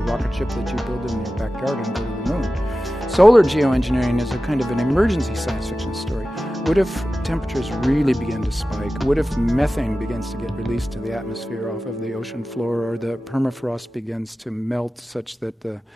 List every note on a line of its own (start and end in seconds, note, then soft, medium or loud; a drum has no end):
0.00 0.15 F1 loud
0.00 0.17 D3 medium
0.00 0.16 E3 medium
0.00 0.24 E3 medium
0.00 0.24 G3 medium
0.00 0.26 A#3 loud
0.00 1.60 D4 medium
0.00 0.73 G4 medium
0.00 0.16 A4 medium
0.00 0.17 A#4 medium
0.00 0.15 D5 medium
0.00 0.17 A5 medium
0.00 0.21 C#6 medium
0.07 1.64 E4 loud
0.07 closed hi-hat soft
0.07 shaker soft
0.17 1.10 A1 medium
0.17 1.63 G3 medium
0.17 0.84 A3 loud
0.17 1.64 C#4 medium
0.17 4.86 E4 medium
0.17 1.64 E4 medium
0.17 4.87 G4 medium
0.17 4.87 A4 medium
0.17 4.87 C#5 medium
0.17 9.62 A5 medium
0.17 kick loud
0.17 darbuka tek medium
0.17 shaker soft
0.37 darbuka tek medium
0.37 darbuka dum medium
0.49 2.83 G3 medium
0.49 darbuka ka medium
0.49 shaker medium
0.66 3.00 E3 medium
0.66 darbuka tek medium
0.66 shaker soft
0.78 2.61 A#3 loud
0.78 kick loud
0.78 clap loud
0.78 shaker soft
1.08 1.21 E1 medium
1.08 darbuka dum medium
1.08 shaker medium
1.25 darbuka ka medium
1.25 shaker soft
1.37 kick loud
1.37 shaker soft
1.54 2.25 C#4 medium
1.66 2.22 G3 medium
1.66 2.22 A#3 medium
1.66 2.23 C#4 medium
1.66 2.23 E4 medium
1.66 3.08 G4 medium
1.66 shaker medium
1.84 darbuka ka soft
1.84 shaker soft
1.96 kick loud
1.96 clap loud
1.96 shaker soft
2.25 3.45 G1 medium
2.25 2.51 G3 medium
2.25 2.52 A#3 medium
2.25 3.89 C#4 medium
2.25 2.52 C#4 medium
2.25 2.52 E4 medium
2.25 darbuka tek medium
2.25 shaker medium
2.43 4.00 E4 medium
2.43 darbuka ka medium
2.43 darbuka dum medium
2.43 shaker soft
2.54 4.28 G3 medium
2.54 3.20 A3 loud
2.54 4.29 C#4 medium
2.54 4.30 E4 medium
2.54 kick loud
2.54 darbuka tek medium
2.54 shaker soft
2.72 darbuka ka soft
2.72 darbuka tek medium
2.72 darbuka dum medium
2.85 4.95 G3 medium
2.85 darbuka ka medium
2.85 shaker medium
3.01 4.95 E3 medium
3.01 clap soft
3.01 darbuka tek medium
3.01 shaker soft
3.14 4.96 A#3 medium
3.14 kick loud
3.14 clap loud
3.14 shaker soft
3.43 3.57 E1 loud
3.43 darbuka dum medium
3.43 shaker medium
3.60 darbuka ka medium
3.60 shaker soft
3.73 4.86 A1 medium
3.73 kick loud
3.73 shaker soft
3.90 4.61 C#4 medium
3.90 darbuka tek medium
3.90 darbuka dum medium
4.02 5.44 G4 medium
4.02 darbuka tek medium
4.02 shaker medium
4.19 shaker soft
4.31 4.87 G3 medium
4.31 4.87 A#3 medium
4.31 4.87 C#4 medium
4.31 4.88 E4 loud
4.31 kick loud
4.31 clap medium
4.31 shaker soft
4.61 6.25 C#4 medium
4.61 shaker medium
4.78 6.34 E4 medium
4.78 shaker soft
4.90 5.80 D2 loud
4.90 9.57 D3 medium
4.90 6.34 A3 medium
4.90 5.49 A3 loud
4.90 7.23 A3 medium
4.90 6.35 D4 medium
4.90 7.23 E4 medium
4.90 6.36 E4 medium
4.90 7.23 D6 medium
4.90 kick loud
4.90 darbuka tek medium
4.90 shaker soft
5.07 darbuka tek medium
5.07 darbuka dum medium
5.20 7.30 G3 medium
5.20 darbuka ka medium
5.20 shaker medium
5.37 7.30 E3 medium
5.37 darbuka tek medium
5.37 shaker soft
5.49 7.25 A3 medium
5.49 kick loud
5.49 clap loud
5.49 shaker soft
5.79 5.92 A1 medium
5.79 darbuka dum medium
5.79 shaker medium
5.96 darbuka ka medium
5.96 shaker soft
6.08 kick loud
6.08 shaker soft
6.25 7.02 C#4 medium
6.36 6.93 D3 medium
6.36 6.93 F3 medium
6.36 6.93 A3 medium
6.36 6.94 E4 medium
6.36 7.79 G4 medium
6.36 shaker medium
6.54 darbuka ka soft
6.54 shaker soft
6.66 kick loud
6.66 clap medium
6.66 shaker soft
6.95 8.15 A#1 medium
6.95 7.22 F3 medium
6.95 7.22 A3 medium
6.95 8.66 D4 medium
6.95 7.22 D4 medium
6.95 7.23 E4 medium
6.95 darbuka tek medium
6.95 shaker medium
7.13 8.70 E4 medium
7.13 darbuka ka medium
7.13 darbuka dum medium
7.13 shaker soft
7.23 8.69 E3 medium
7.23 7.91 A3 loud
7.23 8.70 D4 medium
7.23 8.70 A4 medium
7.23 9.59 A5 medium
7.23 9.58 D6 medium
7.23 kick loud
7.23 darbuka tek medium
7.23 shaker soft
7.27 8.71 G4 medium
7.42 darbuka ka soft
7.42 darbuka tek medium
7.42 darbuka dum medium
7.54 9.66 G3 medium
7.54 darbuka ka medium
7.54 shaker medium
7.71 9.66 E3 medium
7.71 clap soft
7.71 darbuka tek medium
7.71 shaker soft
7.84 9.67 A#3 medium
7.84 kick medium
7.84 clap medium
7.84 shaker soft
8.13 8.27 F1 medium
8.13 darbuka dum medium
8.13 shaker medium
8.30 darbuka ka medium
8.30 shaker soft
8.43 9.01 A#1 medium
8.43 kick medium
8.43 shaker soft
8.60 9.37 C#4 medium
8.60 darbuka tek medium
8.60 darbuka dum medium
8.71 9.15 D3 medium
8.71 9.14 E3 medium
8.71 9.14 A3 medium
8.71 10.13 G4 medium
8.71 9.15 G4 medium
8.71 darbuka tek medium
8.71 shaker medium
8.90 shaker soft
9.01 9.15 F1 medium
9.01 kick loud
9.01 clap medium
9.01 shaker soft
9.18 9.28 A#1 medium
9.18 9.58 D3 medium
9.18 9.57 E3 medium
9.18 9.57 A4 medium
9.18 9.58 A#4 medium
9.31 9.55 F1 medium
9.31 10.99 D4 medium
9.31 shaker medium
9.48 11.05 E4 medium
9.48 shaker soft
9.57 11.33 A1 medium
9.57 13.40 G3 medium
9.57 11.61 A3 medium
9.57 12.72 E4 medium
9.57 12.72 G4 medium
9.57 12.72 A4 medium
9.57 12.72 C#5 medium
9.57 kick medium
9.61 13.42 C#4 medium
9.61 13.43 E4 medium
10.49 mid tom soft
10.65 floor tom medium
10.78 kick medium